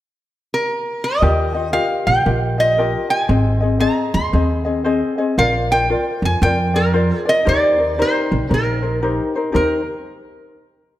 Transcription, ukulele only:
1.22 F4 G4 A#4 D#5
1.54 F4 G4 D#5
1.72 F4 G4 A#4 D#5
2.25 F4 G4 A#4 D#5
2.58 F4 G4 D#5
2.78 F4 G4 A#4 D#5
3.10 F4 G4 D#5
3.28 C4 G#4 C5 D#5
3.61 C4 G#4 D#5
3.80 C4 G#4 C5 D#5
4.33 C4 G#4 C5 D#5
4.65 C4 G#4 D#5
4.84 C4 G#4 C5 D#5
5.18 C4 G#4 D#5
5.38 F4 A#4 C5 D5
5.71 F4 A#4 D5
5.89 F4 A#4 C5 D5
6.42 F4 A#4 C5 D5
6.74 F4 A#4 D5
6.93 F4 A#4 C5 D5
7.25 F4 A#4 D5
7.45 D#4 G4 A#4 C5
7.78 D#4 A#4 C5
7.98 D#4 G4 A#4 C5
8.49 D#4 G4 A#4 C5
8.82 D#4 A#4 C5
9.02 D#4 G4 A#4 C5
9.35 D#4 A#4 C5
9.52 D#4 G4 A#4 C5

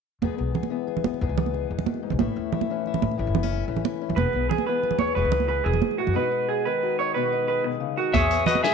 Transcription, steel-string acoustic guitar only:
0.23 E2 G#3 B3 G#4
0.38 B3
0.55 G#4
0.70 E3 B3
0.87 G#4
1.06 B3
1.22 E2 G#3 B3 G#4
1.39 B3
1.54 G#4
1.71 E2
1.86 F#2
2.03 G#2
2.19 A2 A3 C#4 E4
2.36 C#4
2.53 E4
2.70 E3 C#4
2.87 E4
3.03 C#4
3.17 A2 A3 C#4 E4
3.35 B3
3.43 C#4
3.51 E4
3.67 E3 C#4
3.84 E4
4.01 C#4
4.18 E2 G#3 B3 G#4
4.36 B3
4.52 G#4
4.68 E3 B3
4.85 G#4
5.01 B3
5.16 E2 G#3 B3 G#4
5.32 muted steel-string acoustic guitar stroke
5.48 G#4
5.65 F#2
5.82 G#2
5.98 A2
6.14 B2 G#3 D#4 F#4
6.31 D#4
6.49 F#4
6.66 D#3 D#4
6.83 F#4
6.99 D#4
7.15 B2 G#3 D#4 F#4
7.32 D#4
7.48 G#4
7.64 B2
7.80 C#3
7.97 D#3
8.13 E2
8.31 B3
8.48 G#4
8.62 E3

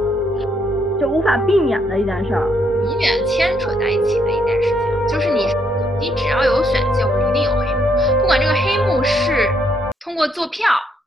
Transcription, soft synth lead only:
Already playing: G#4
0.22 G4
1.19 G4
2.19 A#4
3.17 C5
3.65 G#4
4.14 A#4
4.63 A#4
5.13 D5
6.11 C5
7.09 D5
8.08 C5
9.05 D5

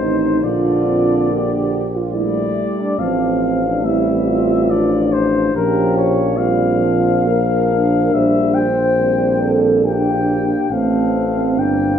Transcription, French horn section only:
0.00 D#4
0.44 F4
1.32 G4
1.95 F4
2.14 E4
2.79 D4
2.98 C4
3.65 D4
3.84 E4
4.28 F4
5.54 G4
6.38 F4
7.28 A#4
8.15 C5
9.41 A4
9.85 G4
10.71 C4

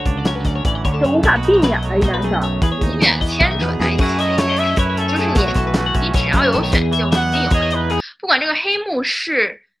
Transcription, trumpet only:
3.80 G#4
3.99 F#4
4.19 D#5
4.38 C#5
4.59 E5
4.79 B4
4.97 A4
5.20 G#4
5.36 F#4
5.77 F#4
7.16 F#5
7.54 D#5
7.74 B4
7.91 G#4

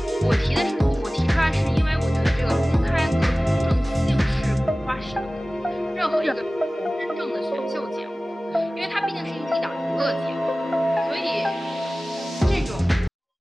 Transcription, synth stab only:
0.56 G#3 C4 D#4 F4 G4
0.80 A#3 C4 C#4 E4 G#4
2.49 A#3 C4 C#4 E4 G#4
2.74 A#3 C4 C#4 E4 G#4
12.41 G#3 C4 D#4 F4 G4

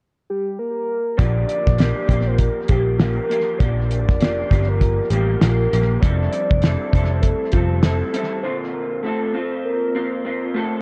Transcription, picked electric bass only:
1.19 A#1
1.67 A#1
2.09 A#1
2.70 A#1
3.60 A#1
4.09 F1
4.51 G1
5.10 A1
5.42 A#1
5.73 A#1
6.03 F1
6.51 F1
6.93 F1
7.53 F1

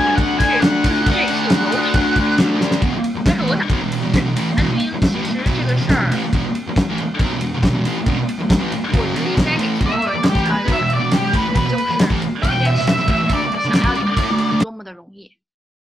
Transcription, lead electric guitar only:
Already playing: G#5
0.16 F#5
0.39 G#5
0.61 F#5
1.08 F#5
9.86 E5
10.07 D5
10.29 G4
10.50 B4
10.72 E5
10.94 D5
11.14 G4
11.36 B4
11.55 B4
12.42 G5
12.66 E5
12.88 E5
13.11 E5
13.33 D5
13.55 D5

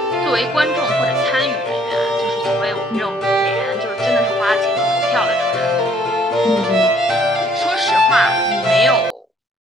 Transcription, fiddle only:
Already playing: A4
0.13 F4
0.44 A4
0.51 C5
0.76 D5
0.90 E5
1.15 D5
1.28 C5
1.40 D5
1.54 C5
1.66 A#4
3.22 G4
3.53 A#4
3.60 C5
3.78 E5
3.85 D5
3.99 E5
4.23 D5
4.37 D5
4.63 E5
4.77 F5
5.03 D5
5.16 E5
5.39 D5
5.54 C5
5.79 A#4
5.93 A4
6.31 A#4
6.63 D5
6.71 E5
6.96 F5
7.09 G5
7.35 F5
7.50 F5
7.73 G5
7.88 A5
8.11 F5
8.25 G5
8.51 F5
8.64 E5
8.89 D5
9.03 C5

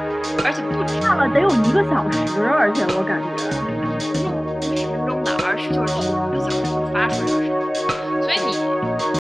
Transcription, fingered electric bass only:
Already playing: D#2
0.71 D#2
1.02 F#2
1.33 C#2
1.64 D#2
2.13 A#1
3.51 C#2
3.68 A#1
3.82 A#1
4.14 D#2
5.70 D#2
6.01 F#2
6.32 C#2
6.64 D#2
7.12 A#1
8.82 A#1
9.14 D#2

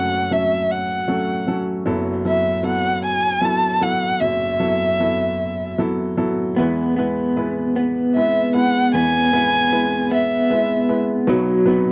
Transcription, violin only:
Already playing: F#5
0.32 E5
0.71 F#5
2.28 E5
2.66 F#5
3.05 G#5
3.44 A5
3.83 F#5
4.21 E5
8.16 E5
8.56 F#5
8.95 G#5
10.14 E5

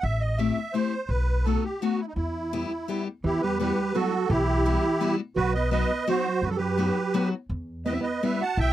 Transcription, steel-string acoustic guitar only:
0.38 A3 C4 E4 G4
0.74 A3 C4 E4 G4
1.45 A3 B3 D#4 F#4
1.82 A3 B3 D#4 F#4
2.53 G3 B3 E4 G4
2.88 G3 B3 E4 G4
3.59 G3 B3 E4 F#4
3.94 G3 B3 E4 F#4
4.66 G3 B3 E4 F#4
5.01 G3 B3 E4 F#4
5.71 F#3 B3 D#4 F#4
6.07 F#3 B3 D#4 F#4
6.78 F#3 B3 D#4 F#4
7.14 F#3 B3 D#4 F#4
7.86 G3 B3 E4 G4
8.23 G3 B3 E4 G4

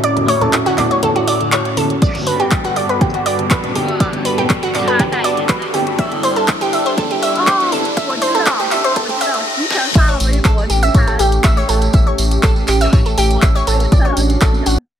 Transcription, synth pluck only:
0.04 D5
0.28 C#5
0.41 A4
0.66 F#4
0.78 D5
0.91 C#5
1.03 A4
1.16 F#4
1.28 D5
1.52 C#5
1.77 A4
2.02 D5
2.27 B4
2.40 G4
2.65 F#4
2.76 D5
2.89 B4
3.01 G4
3.14 F#4
3.26 D5
3.51 B4
3.75 G4
4.00 D5
4.25 B4
4.38 G4
4.63 F#4
4.75 D5
4.88 B4
4.99 G4
5.12 F#4
5.24 D5
5.49 B4
5.74 G4
5.99 E5
6.23 C5
6.36 A4
6.61 G4
6.73 E5
6.86 C5
6.98 A4
7.11 G4
7.23 E5
7.47 C5
7.72 A4
7.97 E5
8.22 C5
8.35 A4
8.60 G4
8.71 E5
8.84 C5
8.96 A4
9.09 G4
9.21 E5
9.95 E5
10.08 C#5
10.45 A4
10.70 G4
10.83 E5
10.95 C#5
11.08 A4
11.19 G4
11.44 E5
11.57 C#5
11.69 A4
11.94 E5
12.07 C#5
12.43 A4
12.68 G4
12.81 E5
12.93 C#5
13.06 A4
13.18 G4
13.42 E5
13.55 C#5
13.67 A4
13.92 D5
14.05 C#5
14.42 A4
14.66 F#4

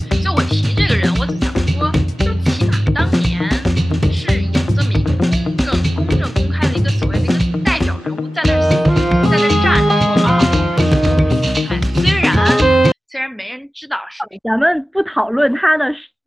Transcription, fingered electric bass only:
0.12 F2
0.51 G#2
0.90 F2
1.04 F3
1.42 muted fingered electric bass stroke
1.56 F2
1.95 F2
2.21 F2
2.60 G#2
2.98 F2
3.12 F3
3.51 muted fingered electric bass stroke
3.65 F2
4.03 F2
4.29 F2
4.68 G#2
5.07 F2
5.20 F3
5.59 muted fingered electric bass stroke
5.73 F2
6.11 F2
6.37 F2
6.76 G#2
7.14 F2
7.29 F3
7.67 muted fingered electric bass stroke
7.81 F2
8.45 F2
8.86 D#3
8.98 muted fingered electric bass stroke
9.12 F3
9.50 F2
9.76 D#3
10.15 F3
10.40 F2
10.78 F2
11.05 F2
11.44 C2
11.70 C2
12.07 D#2
12.22 muted fingered electric bass stroke
12.34 F2
12.60 F2

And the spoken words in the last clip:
就我提这个人，我就想说，就起码当年是有这么一个公正、公正、公开的一个所谓的一个代表人物在那儿写，就是在那儿站着说啊，我们是公平公开。虽然虽然没人知道是咱们不讨论他的